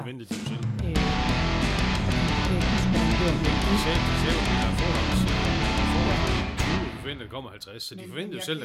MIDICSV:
0, 0, Header, 1, 4, 480
1, 0, Start_track
1, 0, Key_signature, 2, "minor"
1, 0, Tempo, 331309
1, 1384, Time_signature, 4, 2, 24, 8
1, 12507, End_track
2, 0, Start_track
2, 0, Title_t, "Distorted electric guitar"
2, 0, Program_c, 0, 30
2, 1391, Note_on_c, 0, 35, 91
2, 1399, Note_on_c, 0, 42, 104
2, 1406, Note_on_c, 0, 47, 101
2, 1857, Note_off_c, 0, 35, 0
2, 1857, Note_off_c, 0, 47, 0
2, 1863, Note_on_c, 0, 40, 80
2, 1865, Note_off_c, 0, 42, 0
2, 1874, Note_on_c, 0, 47, 92
2, 1883, Note_on_c, 0, 52, 96
2, 2325, Note_off_c, 0, 40, 0
2, 2331, Note_on_c, 0, 43, 87
2, 2341, Note_off_c, 0, 47, 0
2, 2343, Note_off_c, 0, 52, 0
2, 2347, Note_on_c, 0, 50, 93
2, 2349, Note_on_c, 0, 55, 111
2, 2558, Note_off_c, 0, 43, 0
2, 2564, Note_on_c, 0, 35, 95
2, 2566, Note_off_c, 0, 50, 0
2, 2572, Note_on_c, 0, 42, 94
2, 2575, Note_off_c, 0, 55, 0
2, 2580, Note_on_c, 0, 47, 110
2, 2794, Note_off_c, 0, 35, 0
2, 2807, Note_off_c, 0, 42, 0
2, 2811, Note_on_c, 0, 35, 64
2, 2818, Note_off_c, 0, 47, 0
2, 2824, Note_on_c, 0, 42, 80
2, 3013, Note_off_c, 0, 35, 0
2, 3020, Note_off_c, 0, 42, 0
2, 3044, Note_on_c, 0, 40, 106
2, 3058, Note_on_c, 0, 47, 101
2, 3069, Note_on_c, 0, 52, 110
2, 3285, Note_off_c, 0, 40, 0
2, 3291, Note_on_c, 0, 38, 93
2, 3294, Note_off_c, 0, 47, 0
2, 3297, Note_off_c, 0, 52, 0
2, 3300, Note_on_c, 0, 45, 103
2, 3303, Note_on_c, 0, 50, 111
2, 3533, Note_off_c, 0, 38, 0
2, 3539, Note_on_c, 0, 35, 66
2, 3540, Note_off_c, 0, 45, 0
2, 3541, Note_off_c, 0, 50, 0
2, 3547, Note_on_c, 0, 42, 62
2, 3739, Note_off_c, 0, 35, 0
2, 3743, Note_off_c, 0, 42, 0
2, 3770, Note_on_c, 0, 35, 96
2, 3780, Note_on_c, 0, 42, 101
2, 3786, Note_on_c, 0, 47, 110
2, 4000, Note_off_c, 0, 35, 0
2, 4003, Note_off_c, 0, 42, 0
2, 4017, Note_on_c, 0, 35, 64
2, 4020, Note_on_c, 0, 42, 75
2, 4024, Note_off_c, 0, 47, 0
2, 4219, Note_off_c, 0, 35, 0
2, 4221, Note_off_c, 0, 42, 0
2, 4241, Note_on_c, 0, 45, 94
2, 4256, Note_on_c, 0, 52, 94
2, 4266, Note_on_c, 0, 57, 101
2, 4492, Note_off_c, 0, 45, 0
2, 4497, Note_on_c, 0, 40, 90
2, 4500, Note_off_c, 0, 52, 0
2, 4506, Note_off_c, 0, 57, 0
2, 4511, Note_on_c, 0, 47, 106
2, 4516, Note_on_c, 0, 52, 118
2, 4736, Note_off_c, 0, 40, 0
2, 4739, Note_off_c, 0, 47, 0
2, 4741, Note_on_c, 0, 35, 58
2, 4745, Note_on_c, 0, 42, 68
2, 4751, Note_off_c, 0, 52, 0
2, 4943, Note_off_c, 0, 35, 0
2, 4945, Note_off_c, 0, 42, 0
2, 4980, Note_on_c, 0, 35, 102
2, 4988, Note_on_c, 0, 42, 94
2, 4999, Note_on_c, 0, 47, 111
2, 5209, Note_off_c, 0, 35, 0
2, 5218, Note_off_c, 0, 42, 0
2, 5227, Note_on_c, 0, 35, 106
2, 5233, Note_off_c, 0, 47, 0
2, 5235, Note_on_c, 0, 42, 92
2, 5249, Note_on_c, 0, 47, 112
2, 5709, Note_off_c, 0, 35, 0
2, 5712, Note_off_c, 0, 47, 0
2, 5713, Note_off_c, 0, 42, 0
2, 5718, Note_on_c, 0, 40, 98
2, 5729, Note_on_c, 0, 47, 99
2, 5738, Note_on_c, 0, 52, 99
2, 6195, Note_off_c, 0, 40, 0
2, 6201, Note_off_c, 0, 47, 0
2, 6201, Note_on_c, 0, 43, 85
2, 6205, Note_off_c, 0, 52, 0
2, 6210, Note_on_c, 0, 50, 98
2, 6220, Note_on_c, 0, 55, 107
2, 6433, Note_off_c, 0, 43, 0
2, 6439, Note_off_c, 0, 50, 0
2, 6439, Note_on_c, 0, 35, 93
2, 6445, Note_on_c, 0, 42, 86
2, 6446, Note_off_c, 0, 55, 0
2, 6452, Note_on_c, 0, 47, 100
2, 6675, Note_off_c, 0, 42, 0
2, 6676, Note_off_c, 0, 35, 0
2, 6682, Note_off_c, 0, 47, 0
2, 6691, Note_on_c, 0, 35, 54
2, 6692, Note_on_c, 0, 42, 65
2, 6881, Note_off_c, 0, 35, 0
2, 6882, Note_off_c, 0, 42, 0
2, 6923, Note_on_c, 0, 40, 97
2, 6934, Note_on_c, 0, 47, 111
2, 6935, Note_on_c, 0, 52, 100
2, 7158, Note_off_c, 0, 40, 0
2, 7163, Note_off_c, 0, 47, 0
2, 7164, Note_off_c, 0, 52, 0
2, 7172, Note_on_c, 0, 38, 93
2, 7186, Note_on_c, 0, 45, 96
2, 7193, Note_on_c, 0, 50, 114
2, 7397, Note_off_c, 0, 38, 0
2, 7403, Note_on_c, 0, 35, 67
2, 7406, Note_off_c, 0, 45, 0
2, 7412, Note_on_c, 0, 42, 77
2, 7413, Note_off_c, 0, 50, 0
2, 7597, Note_off_c, 0, 35, 0
2, 7602, Note_off_c, 0, 42, 0
2, 7637, Note_on_c, 0, 35, 91
2, 7653, Note_on_c, 0, 42, 100
2, 7658, Note_on_c, 0, 47, 95
2, 7874, Note_off_c, 0, 35, 0
2, 7880, Note_on_c, 0, 38, 88
2, 7883, Note_off_c, 0, 42, 0
2, 7886, Note_off_c, 0, 47, 0
2, 7896, Note_on_c, 0, 45, 103
2, 7903, Note_on_c, 0, 50, 106
2, 8114, Note_off_c, 0, 38, 0
2, 8120, Note_on_c, 0, 35, 86
2, 8124, Note_off_c, 0, 45, 0
2, 8127, Note_off_c, 0, 50, 0
2, 8130, Note_on_c, 0, 42, 101
2, 8140, Note_on_c, 0, 47, 105
2, 8346, Note_off_c, 0, 35, 0
2, 8351, Note_on_c, 0, 38, 93
2, 8359, Note_off_c, 0, 42, 0
2, 8364, Note_off_c, 0, 47, 0
2, 8365, Note_on_c, 0, 45, 96
2, 8370, Note_on_c, 0, 50, 97
2, 8825, Note_off_c, 0, 38, 0
2, 8831, Note_on_c, 0, 40, 102
2, 8837, Note_off_c, 0, 50, 0
2, 8838, Note_off_c, 0, 45, 0
2, 8843, Note_on_c, 0, 52, 102
2, 8845, Note_on_c, 0, 47, 105
2, 9065, Note_off_c, 0, 40, 0
2, 9071, Note_on_c, 0, 35, 83
2, 9076, Note_off_c, 0, 52, 0
2, 9077, Note_off_c, 0, 47, 0
2, 9088, Note_on_c, 0, 42, 106
2, 9094, Note_on_c, 0, 47, 99
2, 9221, Note_off_c, 0, 35, 0
2, 9230, Note_off_c, 0, 42, 0
2, 9233, Note_off_c, 0, 47, 0
2, 9554, Note_on_c, 0, 35, 88
2, 9557, Note_on_c, 0, 42, 94
2, 9570, Note_on_c, 0, 47, 99
2, 9749, Note_off_c, 0, 35, 0
2, 9751, Note_off_c, 0, 42, 0
2, 9758, Note_off_c, 0, 47, 0
2, 12507, End_track
3, 0, Start_track
3, 0, Title_t, "Fingered electric bass"
3, 0, Program_c, 1, 33
3, 1383, Note_on_c, 1, 23, 94
3, 1831, Note_off_c, 1, 23, 0
3, 1864, Note_on_c, 1, 28, 100
3, 2313, Note_off_c, 1, 28, 0
3, 2369, Note_on_c, 1, 31, 100
3, 2583, Note_off_c, 1, 31, 0
3, 2592, Note_on_c, 1, 23, 101
3, 2814, Note_off_c, 1, 23, 0
3, 2825, Note_on_c, 1, 23, 83
3, 3051, Note_off_c, 1, 23, 0
3, 3069, Note_on_c, 1, 28, 97
3, 3294, Note_off_c, 1, 28, 0
3, 3310, Note_on_c, 1, 26, 98
3, 3535, Note_off_c, 1, 26, 0
3, 3545, Note_on_c, 1, 23, 78
3, 3773, Note_off_c, 1, 23, 0
3, 3791, Note_on_c, 1, 23, 94
3, 4017, Note_off_c, 1, 23, 0
3, 4024, Note_on_c, 1, 23, 79
3, 4254, Note_off_c, 1, 23, 0
3, 4277, Note_on_c, 1, 33, 98
3, 4501, Note_off_c, 1, 33, 0
3, 4509, Note_on_c, 1, 28, 108
3, 4737, Note_off_c, 1, 28, 0
3, 4751, Note_on_c, 1, 23, 84
3, 4979, Note_off_c, 1, 23, 0
3, 4997, Note_on_c, 1, 23, 102
3, 5223, Note_off_c, 1, 23, 0
3, 5242, Note_on_c, 1, 23, 96
3, 5690, Note_off_c, 1, 23, 0
3, 5718, Note_on_c, 1, 28, 99
3, 6169, Note_off_c, 1, 28, 0
3, 6211, Note_on_c, 1, 31, 98
3, 6432, Note_off_c, 1, 31, 0
3, 6457, Note_on_c, 1, 23, 105
3, 6675, Note_off_c, 1, 23, 0
3, 6693, Note_on_c, 1, 23, 85
3, 6914, Note_off_c, 1, 23, 0
3, 6924, Note_on_c, 1, 28, 89
3, 7149, Note_off_c, 1, 28, 0
3, 7175, Note_on_c, 1, 26, 104
3, 7395, Note_off_c, 1, 26, 0
3, 7418, Note_on_c, 1, 23, 80
3, 7636, Note_off_c, 1, 23, 0
3, 7652, Note_on_c, 1, 23, 87
3, 7873, Note_off_c, 1, 23, 0
3, 7888, Note_on_c, 1, 26, 102
3, 8111, Note_off_c, 1, 26, 0
3, 8120, Note_on_c, 1, 23, 94
3, 8346, Note_off_c, 1, 23, 0
3, 8366, Note_on_c, 1, 26, 97
3, 8812, Note_off_c, 1, 26, 0
3, 8845, Note_on_c, 1, 28, 88
3, 9067, Note_off_c, 1, 28, 0
3, 9087, Note_on_c, 1, 23, 104
3, 9219, Note_off_c, 1, 23, 0
3, 9554, Note_on_c, 1, 23, 93
3, 9780, Note_off_c, 1, 23, 0
3, 12507, End_track
4, 0, Start_track
4, 0, Title_t, "Drums"
4, 448, Note_on_c, 9, 38, 73
4, 593, Note_off_c, 9, 38, 0
4, 670, Note_on_c, 9, 48, 84
4, 815, Note_off_c, 9, 48, 0
4, 910, Note_on_c, 9, 47, 91
4, 1055, Note_off_c, 9, 47, 0
4, 1145, Note_on_c, 9, 43, 95
4, 1290, Note_off_c, 9, 43, 0
4, 1385, Note_on_c, 9, 49, 64
4, 1387, Note_on_c, 9, 36, 105
4, 1530, Note_off_c, 9, 49, 0
4, 1532, Note_off_c, 9, 36, 0
4, 1868, Note_on_c, 9, 36, 102
4, 1871, Note_on_c, 9, 49, 60
4, 2013, Note_off_c, 9, 36, 0
4, 2016, Note_off_c, 9, 49, 0
4, 2340, Note_on_c, 9, 49, 66
4, 2357, Note_on_c, 9, 38, 113
4, 2485, Note_off_c, 9, 49, 0
4, 2502, Note_off_c, 9, 38, 0
4, 2590, Note_on_c, 9, 36, 107
4, 2735, Note_off_c, 9, 36, 0
4, 2828, Note_on_c, 9, 36, 90
4, 2828, Note_on_c, 9, 49, 64
4, 2972, Note_off_c, 9, 49, 0
4, 2973, Note_off_c, 9, 36, 0
4, 3069, Note_on_c, 9, 36, 111
4, 3214, Note_off_c, 9, 36, 0
4, 3309, Note_on_c, 9, 36, 100
4, 3311, Note_on_c, 9, 49, 58
4, 3454, Note_off_c, 9, 36, 0
4, 3456, Note_off_c, 9, 49, 0
4, 3548, Note_on_c, 9, 36, 86
4, 3693, Note_off_c, 9, 36, 0
4, 3787, Note_on_c, 9, 49, 58
4, 3788, Note_on_c, 9, 36, 102
4, 3932, Note_off_c, 9, 49, 0
4, 3933, Note_off_c, 9, 36, 0
4, 4029, Note_on_c, 9, 36, 88
4, 4174, Note_off_c, 9, 36, 0
4, 4275, Note_on_c, 9, 49, 63
4, 4292, Note_on_c, 9, 38, 121
4, 4420, Note_off_c, 9, 49, 0
4, 4437, Note_off_c, 9, 38, 0
4, 4512, Note_on_c, 9, 36, 106
4, 4657, Note_off_c, 9, 36, 0
4, 4753, Note_on_c, 9, 49, 63
4, 4754, Note_on_c, 9, 36, 88
4, 4898, Note_off_c, 9, 49, 0
4, 4899, Note_off_c, 9, 36, 0
4, 4997, Note_on_c, 9, 36, 101
4, 5142, Note_off_c, 9, 36, 0
4, 5240, Note_on_c, 9, 36, 106
4, 5240, Note_on_c, 9, 49, 58
4, 5384, Note_off_c, 9, 36, 0
4, 5385, Note_off_c, 9, 49, 0
4, 5727, Note_on_c, 9, 36, 105
4, 5733, Note_on_c, 9, 49, 57
4, 5872, Note_off_c, 9, 36, 0
4, 5878, Note_off_c, 9, 49, 0
4, 6217, Note_on_c, 9, 49, 69
4, 6234, Note_on_c, 9, 38, 115
4, 6362, Note_off_c, 9, 49, 0
4, 6379, Note_off_c, 9, 38, 0
4, 6453, Note_on_c, 9, 36, 118
4, 6598, Note_off_c, 9, 36, 0
4, 6695, Note_on_c, 9, 36, 94
4, 6701, Note_on_c, 9, 49, 64
4, 6840, Note_off_c, 9, 36, 0
4, 6846, Note_off_c, 9, 49, 0
4, 6934, Note_on_c, 9, 36, 100
4, 7079, Note_off_c, 9, 36, 0
4, 7174, Note_on_c, 9, 36, 100
4, 7174, Note_on_c, 9, 49, 66
4, 7319, Note_off_c, 9, 36, 0
4, 7319, Note_off_c, 9, 49, 0
4, 7415, Note_on_c, 9, 36, 91
4, 7560, Note_off_c, 9, 36, 0
4, 7655, Note_on_c, 9, 36, 104
4, 7666, Note_on_c, 9, 49, 59
4, 7800, Note_off_c, 9, 36, 0
4, 7811, Note_off_c, 9, 49, 0
4, 7894, Note_on_c, 9, 36, 90
4, 8039, Note_off_c, 9, 36, 0
4, 8149, Note_on_c, 9, 38, 69
4, 8294, Note_off_c, 9, 38, 0
4, 8369, Note_on_c, 9, 36, 117
4, 8514, Note_off_c, 9, 36, 0
4, 8614, Note_on_c, 9, 45, 84
4, 8759, Note_off_c, 9, 45, 0
4, 8852, Note_on_c, 9, 43, 97
4, 8997, Note_off_c, 9, 43, 0
4, 9086, Note_on_c, 9, 36, 113
4, 9097, Note_on_c, 9, 38, 81
4, 9231, Note_off_c, 9, 36, 0
4, 9242, Note_off_c, 9, 38, 0
4, 9560, Note_on_c, 9, 57, 86
4, 9562, Note_on_c, 9, 36, 108
4, 9704, Note_off_c, 9, 57, 0
4, 9707, Note_off_c, 9, 36, 0
4, 12507, End_track
0, 0, End_of_file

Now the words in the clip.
forventede de jo selv. Øhm, okay, det kan jeg ikke huske, hvordan det var de, meldt de, ud. sagde, de sagde jo, at vi har, forhånds, øh, vi har forhåndslovning på 20, og vi forventer, at der kommer 50, så de Men- forventede men jo selv, at der